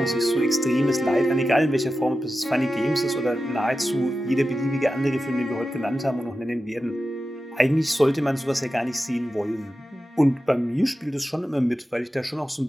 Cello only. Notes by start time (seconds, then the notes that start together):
Already playing: A#3
0.37 C4
2.43 C#4
3.34 A#3
3.80 G#3
4.27 C4
4.51 C#4
6.76 A#3